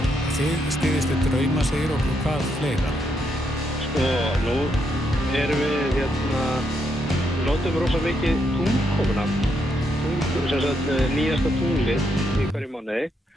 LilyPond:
<<
  \new Staff \with { instrumentName = "Overdriven electric guitar" } { \clef bass \time 4/4 \key d \minor \tempo 4 = 77 <d, a, d>4 <f, c f>4 <d, a, d>8 <c g c'>4 <d, a, d>8 | <d, a, d>4 <f, c f>4 <d, a, d>8 <c g c'>4 <d, a, d>8 | <d, a, d>4 <f, c f>4 <d, a, d>8 <c g c'>8 <g, d g>4 | <d, a, d>4 <f, c f>4 <d, a, d>8 <c g c'>8 <g, d g>4 | }
  \new Staff \with { instrumentName = "Fingered electric bass" } { \clef bass \time 4/4 \key d \minor d,,4 f,,4 d,,8 c,4 d,,8 | d,,4 f,,4 d,,8 c,4 d,,8 | d,,4 f,,4 d,,8 c,8 g,,4 | d,,4 f,,4 d,,8 c,8 g,,4 | }
  \new DrumStaff \with { instrumentName = "Drums" } \drummode { \time 4/4 <cymc bd>8 hho8 <hho sn>8 <hho bd>8 <hho bd>8 <hho bd>8 <hho sn>8 <hho bd>16 sn16 | hho8 hho8 <hho sn>8 <hho bd>8 <hho bd>8 <hho bd>8 <hho sn>8 <hho bd>16 sn16 | hho8 hho8 <hho sn>8 <hho bd>8 <hho bd>8 <hho bd>8 <hho sn>8 <hho bd>16 sn16 | <hho bd>8 hho8 <hho sn>8 hho8 <hho bd>8 <hho bd>8 bd16 sn16 sn16 bd16 | }
>>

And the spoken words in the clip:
þið stiðist þið drauma segir og hvað fleira? Sko, nú erum við hérna, notum rosa mikið tunglkomuna Tungl, sagt nýjasta tunglið mm -hmm. í hverju mánu